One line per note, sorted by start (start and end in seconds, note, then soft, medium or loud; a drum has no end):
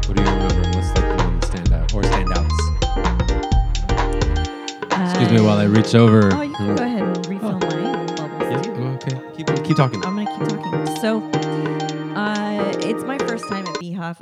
0.00 0.13 F1 loud
0.00 open hi-hat loud
0.17 0.51 F1 medium
0.17 0.94 D#4 medium
0.17 0.94 F4 medium
0.17 0.94 G#4 medium
0.17 0.94 A#4 loud
0.17 0.23 G#5 medium
0.17 cross-stick medium
0.17 closed hi-hat medium
0.26 0.36 G#5 medium
0.26 clap loud
0.26 closed hi-hat medium
0.41 0.50 G#5 medium
0.49 0.88 F2 medium
0.49 kick loud
0.49 open hi-hat loud
0.49 high bongo medium
0.64 1.10 G#5 medium
0.64 closed hi-hat soft
0.73 closed hi-hat medium
0.87 1.17 F1 loud
0.96 1.12 D#4 loud
0.96 1.12 G4 medium
0.96 1.12 G#4 medium
0.96 1.12 A#4 loud
0.96 kick loud
0.96 open hi-hat loud
1.10 cross-stick medium
1.19 1.53 D#1 loud
1.19 clap loud
1.19 closed hi-hat medium
1.19 high bongo medium
1.42 open hi-hat medium
1.42 high bongo medium
1.57 closed hi-hat soft
1.66 1.99 D#1 loud
1.66 kick loud
1.66 closed hi-hat medium
1.89 open hi-hat loud
2.03 2.37 D#1 medium
2.03 2.10 D4 medium
2.03 2.10 F4 medium
2.03 2.10 G4 medium
2.03 2.10 A#4 loud
2.03 cross-stick medium
2.03 closed hi-hat medium
2.12 clap loud
2.12 closed hi-hat medium
2.27 2.32 D#6 medium
2.35 2.74 D#2 loud
2.35 2.45 D#6 medium
2.35 open hi-hat loud
2.35 high bongo medium
2.50 2.56 C6 medium
2.50 closed hi-hat soft
2.59 2.68 C6 medium
2.59 cross-stick medium
2.59 closed hi-hat medium
2.73 3.03 D#1 loud
2.82 2.97 G5 medium
2.82 kick medium
2.82 open hi-hat loud
2.82 high bongo medium
2.96 3.03 D4 medium
2.96 3.03 F4 medium
2.96 3.03 G4 medium
2.96 3.03 A#4 medium
3.05 3.39 A#1 loud
3.05 clap loud
3.05 closed hi-hat medium
3.20 3.29 A#5 medium
3.20 kick loud
3.20 high bongo medium
3.28 3.40 D4 medium
3.28 3.40 F4 medium
3.28 3.40 G4 medium
3.28 3.40 A#4 medium
3.28 open hi-hat medium
3.43 3.49 G5 medium
3.43 closed hi-hat soft
3.52 3.85 D#1 loud
3.52 3.61 G5 medium
3.52 kick loud
3.52 closed hi-hat medium
3.75 open hi-hat loud
3.89 4.23 D#1 medium
3.89 4.66 D4 medium
3.89 4.66 F4 medium
3.89 4.66 G4 medium
3.89 4.66 A#4 loud
3.89 3.95 G5 medium
3.89 kick medium
3.89 cross-stick medium
3.89 closed hi-hat medium
3.98 4.08 G5 medium
3.98 clap loud
3.98 closed hi-hat medium
4.21 4.45 D#2 loud
4.21 kick loud
4.21 cross-stick medium
4.21 open hi-hat loud
4.21 high bongo medium
4.36 4.68 G5 medium
4.36 closed hi-hat soft
4.45 closed hi-hat medium
4.68 open hi-hat loud
4.82 cross-stick medium
4.91 clap loud
4.91 closed hi-hat medium
4.91 high bongo medium
5.14 5.61 D#4 medium
5.14 5.61 G4 medium
5.14 5.61 G#4 medium
5.14 5.61 A#4 medium
5.14 open hi-hat loud
5.14 high bongo medium
5.29 closed hi-hat soft
5.37 13.81 D#4 medium
5.37 8.86 G#4 medium
5.37 closed hi-hat medium
5.37 crash medium
5.54 10.01 A#4 medium
5.75 5.82 F3 medium
5.75 5.82 C4 medium
5.75 5.82 D#4 medium
5.75 5.82 G4 medium
5.75 5.82 G#4 medium
5.75 5.82 A#4 loud
5.75 13.81 A#5 medium
5.75 cross-stick medium
5.75 closed hi-hat medium
5.83 10.07 F5 medium
5.83 closed hi-hat medium
5.99 6.04 D#6 medium
6.08 6.17 D#6 medium
6.08 cross-stick medium
6.22 6.28 C6 medium
6.22 closed hi-hat soft
6.31 6.40 C6 medium
6.31 cross-stick medium
6.31 closed hi-hat medium
6.54 6.69 G#5 medium
6.68 6.75 F3 medium
6.68 6.75 C4 medium
6.68 6.75 D#4 medium
6.68 6.75 G4 medium
6.68 6.75 G#4 medium
6.68 6.75 A#4 medium
6.77 closed hi-hat medium
7.00 7.12 F3 medium
7.00 7.12 C4 medium
7.00 7.12 D#4 medium
7.00 7.12 G4 medium
7.00 7.12 G#4 medium
7.00 7.12 A#4 medium
7.15 closed hi-hat soft
7.24 closed hi-hat medium
7.61 8.38 F3 medium
7.61 8.38 C4 medium
7.61 8.38 D#4 medium
7.61 8.38 F4 medium
7.61 8.38 G#4 medium
7.61 8.38 A#4 medium
7.61 7.67 G#5 medium
7.61 cross-stick medium
7.61 closed hi-hat medium
7.70 7.80 G#5 medium
7.70 closed hi-hat medium
7.85 7.94 G#5 medium
7.94 cross-stick medium
8.08 8.55 G#5 medium
8.08 closed hi-hat soft
8.17 closed hi-hat medium
8.40 8.57 F3 loud
8.40 8.57 C4 medium
8.40 8.57 D#4 medium
8.40 8.57 G4 medium
8.40 8.57 G#4 medium
8.40 8.57 A#4 loud
8.55 cross-stick medium
8.63 closed hi-hat medium
9.01 closed hi-hat soft
9.10 closed hi-hat medium
9.23 13.81 D5 medium
9.47 9.55 D#3 medium
9.47 9.55 D4 medium
9.47 9.55 F4 medium
9.47 9.54 G4 medium
9.47 9.55 A#4 loud
9.47 cross-stick medium
9.47 closed hi-hat medium
9.56 closed hi-hat medium
9.71 9.76 D#6 medium
9.80 9.89 D#6 medium
9.80 cross-stick medium
9.94 10.00 C6 medium
9.94 closed hi-hat soft
10.03 10.12 C6 medium
10.03 cross-stick medium
10.03 closed hi-hat medium
10.26 10.41 G5 medium
10.40 10.47 D#3 medium
10.40 10.47 D4 medium
10.40 10.47 F4 medium
10.40 10.47 G4 medium
10.40 10.47 A#4 medium
10.49 closed hi-hat medium
10.63 10.73 A#5 medium
10.73 10.84 D#3 medium
10.73 10.84 D4 medium
10.73 10.84 F4 medium
10.73 10.84 G4 medium
10.73 10.84 A#4 medium
10.87 10.93 G5 medium
10.87 closed hi-hat soft
10.95 11.05 G5 medium
10.95 closed hi-hat medium
11.33 12.10 D#3 medium
11.33 12.10 D4 medium
11.33 12.10 F4 medium
11.33 12.10 G4 medium
11.33 12.10 A#4 medium
11.33 11.39 G5 medium
11.33 cross-stick medium
11.33 closed hi-hat medium
11.42 11.52 G5 medium
11.42 closed hi-hat medium
11.66 cross-stick medium
11.80 12.12 G5 medium
11.80 closed hi-hat soft
11.89 closed hi-hat medium
12.26 cross-stick medium
12.35 closed hi-hat medium
12.59 13.16 F3 medium
12.59 13.16 C4 medium
12.59 13.16 D#4 medium
12.59 13.16 G4 medium
12.59 13.16 G#4 medium
12.59 13.16 A#4 medium
12.73 closed hi-hat soft
12.82 closed hi-hat medium
12.97 13.81 G#4 medium
13.19 13.27 F3 medium
13.19 13.27 C4 medium
13.19 13.27 D#4 medium
13.19 13.27 G4 medium
13.19 13.27 G#4 medium
13.19 13.27 A#4 loud
13.19 cross-stick medium
13.19 closed hi-hat medium
13.25 13.81 A#4 medium
13.25 13.81 F5 medium
13.25 closed hi-hat medium
13.43 13.49 D#6 medium
13.52 13.61 D#6 medium
13.52 cross-stick medium
13.66 13.72 C6 medium
13.66 closed hi-hat soft
13.75 13.81 C6 medium
13.75 cross-stick medium
13.75 closed hi-hat medium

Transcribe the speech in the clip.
What do you remember? What's like the one standout or standouts? Hmm. Excuse me while I Um, reach over. Oh, you can go ahead and refill my little bubbles Yeah. too. oh, okay. Keep go- keep talking. I'm gonna keep talking. So, uh, it's my first time at BHoF.